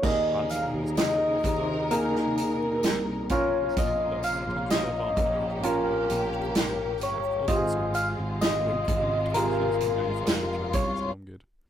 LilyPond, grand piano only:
<<
  \new Staff \with { instrumentName = "Grand piano" } { \time 4/4 \key ees \mixolydian \tempo 4 = 64 <bes ees' aes'>2 <bes ees' aes'>4. <des' f' bes'>8~ | <des' f' bes'>4. r8 <des' f' bes'>2 | <c' f' g' aes'>2 <c f' aes'>2 | }
  \new Staff \with { instrumentName = "Grand piano" } { \clef bass \time 4/4 \key ees \mixolydian bes,4. r2 r8 | r1 | r1 | }
>>